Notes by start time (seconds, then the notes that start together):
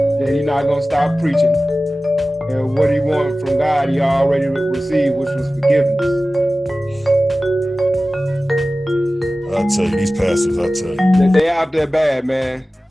Already playing: A2 C#5
0.26 A4
0.62 C#5
0.98 E3
1.33 D5
1.69 A4
2.04 D5
2.41 A2
2.77 C#5
3.13 F#4
3.47 C#5
3.83 E3
4.19 C#5
4.56 F#4
4.92 C#5
5.27 C#3
5.63 C#5
5.99 F4
6.35 C#5
6.70 G#2
7.06 C#5
7.42 F#4
7.79 C#5
8.14 C#3
8.50 A#4
8.87 F4
9.22 A#4
9.57 G#3
9.93 A#4
10.28 F4
10.64 A#4
10.99 F#3
11.34 A4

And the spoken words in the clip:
that he's not gonna stop preaching. And what he want from God, he already re- received, which was forgiveness. I tell you, these pastors, I tell you. That they out there bad, man.